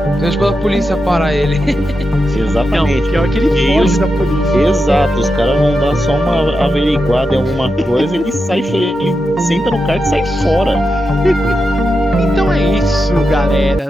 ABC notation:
X:1
M:4/4
L:1/16
Q:1/4=87
K:Gm
V:1 name="Analog synth lead"
d8- d2 z6 | B8 d4 c2 d2- | d12 z4 | B6 b2 g6 f2- |
f6 =e2 d4 d3 z |]
V:2 name="Synth texture"
z16 | z16 | z16 | [B,B]16- |
[B,B]16 |]
V:3 name="Analog synth pad"
[G,DB]16- | [G,DB]16- | [G,DB]16 | [G,DB]16- |
[G,DB]16 |]
V:4 name="Synth arpeggio sound" clef=bass
D,2 B,,2 B,2 F,2 D,2 G,,2 D,2 G,2 | G,,2 B,,2 D,2 F,2 D,2 G,,2 G,,2 G,2 | D,2 B,,2 B,2 F,2 D,2 G,,2 G,,2 G,2 | G,,2 B,,2 D,2 F,2 D,2 G,,2 G,,2 G,2 |
D,2 B,,2 B,2 F,2 D,2 G,,2 D,2 G,2 |]
V:5 name="Sub bass" clef=bass
G,,,16- | G,,,16- | G,,,16 | G,,,16- |
G,,,16 |]